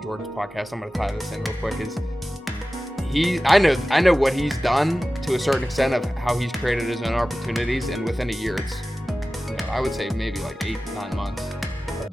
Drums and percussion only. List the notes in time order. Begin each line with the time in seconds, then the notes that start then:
0.95 kick, closed hi-hat
1.09 finger snap, closed hi-hat
1.20 cross-stick, open hi-hat
1.34 closed hi-hat
1.46 finger snap, kick, closed hi-hat
1.71 cross-stick, open hi-hat
1.85 closed hi-hat
1.97 kick, closed hi-hat
2.22 open hi-hat
2.36 closed hi-hat
2.47 finger snap, kick, closed hi-hat
2.61 cross-stick, closed hi-hat
2.73 open hi-hat
2.87 closed hi-hat
2.98 kick, closed hi-hat
3.12 closed hi-hat
3.24 cross-stick, open hi-hat
3.38 finger snap, closed hi-hat
3.49 finger snap, kick, closed hi-hat
3.75 open hi-hat
3.89 closed hi-hat
4.00 kick, closed hi-hat
4.14 closed hi-hat
4.26 open hi-hat
4.39 closed hi-hat
4.51 finger snap, kick, closed hi-hat
4.65 cross-stick, closed hi-hat
4.76 open hi-hat
4.90 closed hi-hat
5.02 kick, closed hi-hat
5.16 finger snap, closed hi-hat
5.27 cross-stick, open hi-hat
5.41 closed hi-hat
5.52 finger snap, kick, closed hi-hat
5.78 cross-stick, open hi-hat
5.92 closed hi-hat
6.04 kick, closed hi-hat
6.29 open hi-hat
6.43 closed hi-hat
6.54 finger snap, kick, closed hi-hat
6.68 cross-stick, closed hi-hat
6.80 open hi-hat
6.94 closed hi-hat
7.05 kick, closed hi-hat
7.19 closed hi-hat
7.31 cross-stick, open hi-hat
7.44 finger snap, closed hi-hat
7.56 finger snap, kick, closed hi-hat
7.81 open hi-hat
7.95 closed hi-hat
8.07 kick, closed hi-hat
8.21 closed hi-hat
8.32 open hi-hat
8.46 closed hi-hat
8.58 finger snap, kick, closed hi-hat
8.72 cross-stick, closed hi-hat
8.83 open hi-hat
8.97 closed hi-hat
9.09 kick, closed hi-hat
9.22 finger snap, closed hi-hat
9.34 cross-stick, open hi-hat
9.48 closed hi-hat
9.59 finger snap, kick, closed hi-hat
9.85 open hi-hat
9.99 closed hi-hat
10.10 kick, closed hi-hat
10.36 open hi-hat
10.50 closed hi-hat
10.61 finger snap, kick, closed hi-hat
10.75 cross-stick, closed hi-hat
10.87 open hi-hat
11.00 closed hi-hat
11.12 kick, closed hi-hat
11.26 closed hi-hat
11.37 cross-stick, open hi-hat
11.51 finger snap, closed hi-hat
11.63 finger snap, kick, closed hi-hat
11.88 cross-stick, open hi-hat
12.02 closed hi-hat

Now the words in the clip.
Jordan's podcast. I'm going to tie this in real quick. Is he? I know, I know what he's done to a certain extent of how he's created his own opportunities, and within a year, it's, you know, I would say maybe like eight, nine months of